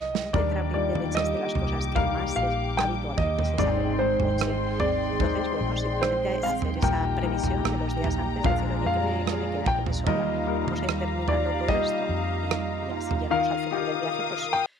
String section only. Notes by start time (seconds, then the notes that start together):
0.33 G4 G5 D6
3.59 G#4 C6
6.83 G4 A#5
8.45 G#4 D5
10.07 G4 F5 A#5
13.32 A#4 F5 D#6